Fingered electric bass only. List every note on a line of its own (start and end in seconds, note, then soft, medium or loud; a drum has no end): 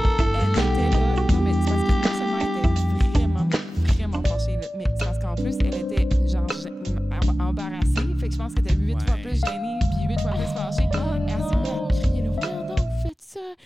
0.20 0.39 G1 medium
0.42 0.53 G2 loud
0.55 0.75 B1 medium
0.79 0.90 D#2 medium
0.93 1.24 B1 medium
1.30 1.80 E2 loud
1.90 muted fingered electric bass stroke soft
2.43 muted fingered electric bass stroke soft
2.65 2.95 F2 medium
3.16 3.35 E2 medium
3.39 3.50 E3 medium
3.77 3.91 E2 medium
3.90 4.20 E1 medium
4.26 4.57 A1 medium
4.86 5.48 A1 medium
6.12 6.42 B1 medium
6.87 7.22 G1 medium
7.22 7.53 C2 loud
7.83 8.44 C2 medium
8.70 9.01 D2 medium
9.32 9.42 C2 medium
9.82 10.43 F1 medium
10.79 11.40 F1 medium
12.05 12.35 F1 medium
12.78 13.09 A#1 medium